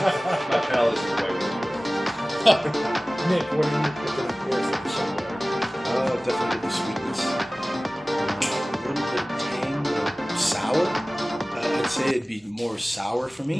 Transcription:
Already playing: riser, swell
0.07 A4 D5
0.29 A4 D5
0.41 snare
0.51 A4 D5, snare
0.63 snare
0.73 D3 G3 A#3 G4 A#4 D5, kick, closed hi-hat, crash, tambourine, impact
0.85 G1, closed hi-hat
0.96 G1 D4 G4 A#4, open hi-hat, tambourine
1.07 G1 D4, closed hi-hat, tambourine
1.18 kick, clap, closed hi-hat, tambourine
1.29 G1 A#3 A4 C5, closed hi-hat, high conga
1.40 G1 G3, open hi-hat, tambourine
1.51 G1, closed hi-hat, tambourine
1.63 A4 C5 D5, kick, closed hi-hat, tambourine
1.74 G2 A#3, closed hi-hat
1.85 G1 D4 G4 A#4, open hi-hat, tambourine
1.96 G1, closed hi-hat, tambourine
2.07 A#3, kick, clap, closed hi-hat, tambourine
2.18 G1 A#3 A#4 D5, closed hi-hat
2.29 G1, open hi-hat, tambourine
2.40 G1 G4, closed hi-hat, tambourine
2.51 F3 A3 F4 A4 D5, kick, closed hi-hat, tambourine
2.63 D2, closed hi-hat
2.74 D2 D4 F4 A4, open hi-hat, tambourine
2.85 D2 D4, closed hi-hat, tambourine
2.96 kick, clap, closed hi-hat, tambourine
3.07 D2 A3 A4 C5, closed hi-hat, high conga
3.18 D2 F3, open hi-hat, tambourine
3.29 D2, closed hi-hat, tambourine
3.40 A4 C5 D5, kick, closed hi-hat, tambourine
3.52 D1 A3, closed hi-hat, high conga
3.63 D2 D4 F4 A4, open hi-hat, tambourine, high conga
3.74 D2, closed hi-hat, tambourine
3.85 A3, kick, clap, closed hi-hat, tambourine
3.96 D2 A3 F4 D5, closed hi-hat
4.07 D2, open hi-hat, tambourine
4.18 D2 F4, tambourine
4.29 G3 A#3 G4 A#4, kick, closed hi-hat, tambourine
4.41 G1, closed hi-hat
4.52 G1 A#3 D4 G4, open hi-hat, tambourine
4.63 G1 D4, closed hi-hat, tambourine
4.74 kick, clap, closed hi-hat, tambourine
4.85 G1 A#3 F4 A4, closed hi-hat, high conga
4.96 G1 G3, open hi-hat, tambourine
5.07 G1, closed hi-hat, tambourine
5.18 F4 A4 D5, kick, closed hi-hat, tambourine
5.29 G2 A#3, closed hi-hat
5.40 G1 A#3 D4 G4, open hi-hat, tambourine
5.52 G1, closed hi-hat, tambourine
5.63 A#3, kick, clap, closed hi-hat, tambourine
5.74 G1 A#3 G4 A#4, closed hi-hat
5.85 G1, open hi-hat, tambourine
5.96 G1 G4, closed hi-hat, tambourine
6.07 C3 F3 A3 F4 A4 C5, kick, closed hi-hat, tambourine
6.18 F1, closed hi-hat
6.29 F1 A3 F4 A4, open hi-hat, tambourine
6.40 F1 A3, closed hi-hat, tambourine
6.52 kick, clap, closed hi-hat, tambourine
6.63 F1 G3 F4 A4, closed hi-hat, high conga
6.74 F1 F3, open hi-hat, tambourine
6.85 F1, tambourine
6.96 G4 A4 C5, kick, closed hi-hat, tambourine
7.07 F2 G3, closed hi-hat, high conga
7.18 F1 C4 F4 D5, open hi-hat, tambourine, high conga
7.29 G1, clap, closed hi-hat, tambourine
7.40 G3, kick, clap, closed hi-hat, tambourine
7.52 F1 C4 C5 D#5, closed hi-hat
7.63 F1, open hi-hat, tambourine
7.74 F1 C4, closed hi-hat, tambourine
7.85 A#2 D3 G3 D4 A#4 D5, kick, closed hi-hat, tambourine
7.96 G1, closed hi-hat
8.07 G1 D4 G4 A#4, open hi-hat, tambourine
8.18 G1 D4, closed hi-hat, tambourine
8.29 kick, clap, closed hi-hat, tambourine
8.40 G1 A#3 A4 C5, closed hi-hat, high conga
8.51 G1 G3, open hi-hat, tambourine
8.63 G1, closed hi-hat, tambourine
8.74 A4 C5 D5, kick, closed hi-hat, tambourine
8.85 G2 A#3, closed hi-hat
8.96 G1 D4 G4 A#4, open hi-hat, tambourine
9.07 G1, closed hi-hat, tambourine
9.18 A#3, kick, clap, closed hi-hat, tambourine
9.29 G1 A#3 A#4 D5, closed hi-hat
9.40 G1, open hi-hat, tambourine
9.52 G1 G4, closed hi-hat, tambourine
9.62 A2 F3 D4 F4 D5, kick, closed hi-hat, tambourine
9.74 D2, closed hi-hat
9.85 D2 D4 F4 A4, open hi-hat, tambourine
9.96 D2 D4, closed hi-hat, tambourine
10.07 kick, clap, closed hi-hat
10.18 D2 A3 A4 C5, closed hi-hat, high conga
10.29 D2 F3, open hi-hat, tambourine
10.40 D2, closed hi-hat, tambourine
10.51 A4 C5 D5, kick, closed hi-hat, tambourine
10.63 D1 A3, closed hi-hat, high conga
10.74 D2 D4 F4 A4, open hi-hat, tambourine, high conga
10.85 D2, closed hi-hat, tambourine
10.96 A3, kick, clap, closed hi-hat, tambourine
11.07 D2 A3 F4 D5, closed hi-hat
11.18 D2, open hi-hat, tambourine
11.29 D2 F4, closed hi-hat, tambourine
11.40 A#2 G3 G4 A#4 D5, kick, closed hi-hat, tambourine
11.52 G1, closed hi-hat
11.62 G1 D4 G4 A#4, open hi-hat, tambourine
11.74 G1 D4, closed hi-hat, tambourine
11.85 kick, clap, closed hi-hat, tambourine
11.96 G1 A#3 A4 C5, closed hi-hat, high conga
12.07 G1 G3, open hi-hat, tambourine

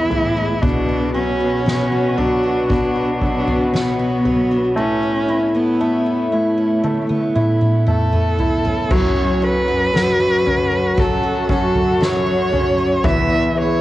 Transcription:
Already playing: E2 E3 G#3 B3 E4 G#4 B4 E5 B5
0.10 A2 E3 E4, floor tom
0.37 G#3
0.62 B2 D4 F#4 B4 C#5, kick, floor tom
0.89 F#4
1.14 F#3 C#4 C#5
1.40 B2 F#4
1.66 B2 C#5, snare
1.92 F#4
2.18 F#3 D4 C#5, floor tom
2.43 D4
2.69 B2 D4, kick, floor tom
2.95 F#4
3.21 F#3 C#5, kick
3.47 F#4, floor tom
3.73 B2 B3 C#5, snare
3.99 F#4
4.25 F#3 C#5, floor tom
4.51 D4
4.76 A2 A3 C#4 E4 A4 E5
5.03 B3
5.28 E4
5.54 B3
5.80 A3 E4
6.06 B3
6.32 A3 E4
6.58 C#4
6.84 A2 A3, high tom
7.09 B3, high tom
7.35 E4, mid tom
7.61 B3, mid tom
7.87 A3 E4 A4, mid tom
8.13 B3, mid tom
8.39 E4, floor tom
8.65 C#4, floor tom
8.91 F#2 F#3 C#4 C#5, kick, floor tom, crash
9.16 F#4
9.42 C#4 A4 B4
9.68 F#2 F#4
9.94 F#2 F#3 F#4 A4, snare
10.20 F#4
10.46 C#4 A4, floor tom
10.72 C#4
10.97 F#2 F#3 A4, kick, floor tom
11.23 F#4
11.49 C#4 A4, kick
11.75 F#4, floor tom
12.01 F#3 A4 C#5, snare
12.26 F#4
12.52 C#4 A4, floor tom
12.78 C#4
13.04 E2 E3 E4 E5, kick, floor tom
13.30 E4
13.55 B3 G#4 C#5

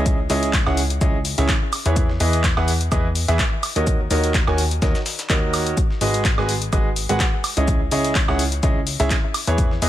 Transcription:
Already playing: C#2 C#3 E4 G#4 C#5 D#5
0.06 kick, closed hi-hat, shaker
0.30 C#2 C#3 E4 G#4 C#5 D#5, open hi-hat, shaker
0.43 closed hi-hat
0.53 kick, snare, clap, closed hi-hat, shaker
0.67 C#2 C#3 E4 G#4 C#5 F#5, snare, high woodblock
0.77 open hi-hat, shaker
0.90 closed hi-hat
1.01 C#2 C#3 E4 G#4 C#5 D#5, kick, closed hi-hat, shaker
1.25 open hi-hat, shaker
1.38 C#2 C#3 E4 G#4 C#5 E5, closed hi-hat
1.49 kick, snare, clap, closed hi-hat, shaker
1.73 open hi-hat, high woodblock, shaker
1.86 E2 E3 E4 G#4 B4 C#5, closed hi-hat
1.96 kick, closed hi-hat, shaker
2.09 snare
2.20 E2 E3 E4 G#4 B4 D#5, open hi-hat, shaker
2.33 closed hi-hat
2.44 kick, snare, clap, closed hi-hat, shaker
2.57 E2 E3 E4 G#4 B4 F#5, snare, high woodblock
2.68 open hi-hat, shaker
2.81 closed hi-hat
2.92 E2 E3 E4 G#4 B4 D#5, kick, closed hi-hat, high woodblock, shaker
3.15 open hi-hat, shaker
3.28 E2 E3 E4 G#4 B4 E5, snare, closed hi-hat
3.39 kick, snare, clap, closed hi-hat, shaker
3.63 open hi-hat, high woodblock, shaker
3.76 D#2 D#3 F#4 A#4 C#5 D#5, closed hi-hat
3.87 kick, closed hi-hat, shaker
4.11 D#2 D#3 F#4 A#4 C#5 D#5, open hi-hat, shaker
4.24 closed hi-hat
4.34 kick, snare, clap, closed hi-hat, shaker
4.47 D#2 D#3 F#4 A#4 C#5 G#5, snare, high woodblock
4.58 open hi-hat, shaker
4.71 closed hi-hat
4.82 D#2 D#3 F#4 A#4 C#5 D#5, kick, snare, closed hi-hat, shaker
4.95 snare, shaker
5.06 snare, open hi-hat, shaker
5.19 snare, closed hi-hat, shaker
5.30 D#2 D#3 F#4 A#4 C#5 D#5, kick, snare, clap, closed hi-hat, shaker
5.54 snare, open hi-hat, high woodblock, shaker
5.67 closed hi-hat
5.77 kick, closed hi-hat, shaker
5.90 snare
6.01 G#1 G#3 F#4 G#4 B4 D#5, open hi-hat, shaker
6.14 closed hi-hat
6.25 kick, snare, clap, closed hi-hat, shaker
6.38 G#1 G#3 F#4 G#4 B4 G#5, snare, high woodblock
6.49 open hi-hat, shaker
6.62 closed hi-hat
6.73 G#1 G#3 F#4 G#4 B4 D#5, kick, closed hi-hat, high woodblock, shaker
6.96 open hi-hat, shaker
7.09 G#1 G#3 F#4 G#4 B4 F#5, snare, closed hi-hat
7.20 kick, snare, clap, closed hi-hat, shaker
7.44 open hi-hat, high woodblock, shaker
7.57 C#2 C#3 E4 G#4 C#5 D#5, closed hi-hat
7.68 kick, closed hi-hat, shaker
7.91 C#2 C#3 E4 G#4 C#5 D#5, open hi-hat, shaker
8.04 closed hi-hat
8.15 kick, snare, clap, closed hi-hat, shaker
8.28 C#2 C#3 E4 G#4 C#5 F#5, snare, high woodblock
8.39 open hi-hat, shaker
8.52 closed hi-hat
8.63 C#2 C#3 E4 G#4 C#5 D#5, kick, closed hi-hat, shaker
8.87 open hi-hat, shaker
9.00 C#2 C#3 E4 G#4 C#5 E5, closed hi-hat
9.10 kick, snare, clap, closed hi-hat, shaker
9.34 open hi-hat, high woodblock, shaker
9.47 E2 E3 E4 G#4 B4 C#5, closed hi-hat
9.58 kick, closed hi-hat, shaker
9.71 snare
9.82 E2 E3 E4 G#4 B4 D#5, open hi-hat, shaker

